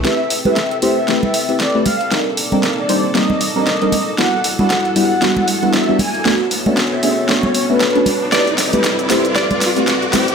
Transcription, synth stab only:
X:1
M:4/4
L:1/16
Q:"Swing 16ths" 1/4=116
K:Ador
V:1 name="Synth stab"
[A,CEGB] z2 [A,CEGB] z2 [A,CEGc] z [A,CEGB]3 [A,CEGB]2 [A,CEGB] z2 | [G,CD_E_B] z2 [G,CDEB] z2 [G,CDEc] z [G,_B,CEB]3 [G,CDEB]2 [G,CDEB] z2 | [G,B,DEF] z2 [G,B,DEF] z2 [G,B,DEG] z [G,B,DEF]3 [G,B,DEF]2 [G,B,DEF] z2 | [A,B,^CDF] z2 [A,B,CDF] z2 [A,B,CD^G] z [A,B,CDF]3 [A,B,CDF]2 [A,B,CDF] z2 |
[A,CEGB] z2 [A,CEGB] z2 [A,CEGc] z [A,CEGB] z2 [A,CEGB] z2 [A,CEGc] z |]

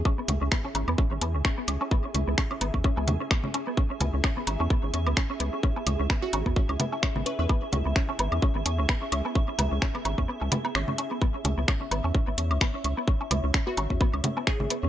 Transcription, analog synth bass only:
X:1
M:4/4
L:1/16
Q:"Swing 16ths" 1/4=129
K:C#m
V:1 name="Analog synth bass" clef=bass
z2 C,, C,, z2 G,,, E,, z G,,, E,, C,, z2 C,, z | z2 C,, C,, z2 G,,, E,, z C,, E,, z4 z | z2 C,, C,, z2 G,,, E,, z G,,, E,, C,, z2 C,, z | z2 C,, C,, z2 G,,, E,, z C,, z3 G,,, z E,, |
z2 C,, C,, z2 G,,, E,, z G,,, E,, C,, z2 C,, z | z2 C,, C,, z2 G,,, E,, z C,, z2 G,,, z3 | z2 C,, C,, z2 G,,, E,, z G,,, E,, C,, z2 C,, z | z2 C,, C,, z2 G,,, E,, z C,, z3 G,,, z E,, |]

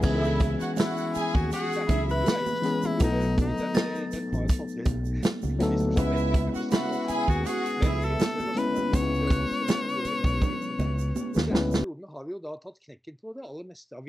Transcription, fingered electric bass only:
X:1
M:4/4
L:1/16
Q:"Swing 16ths" 1/4=81
K:C#m
V:1 name="Fingered electric bass" clef=bass
C,,3 z4 D,, z2 C,,2 z4 | B,,,3 z4 A,,, z2 B,,,2 z C,, =D,,2 | C,,3 z4 D,, z2 C,,2 z4 | C,,3 z4 B,,, z2 C,,2 z D,, =D,,2 |]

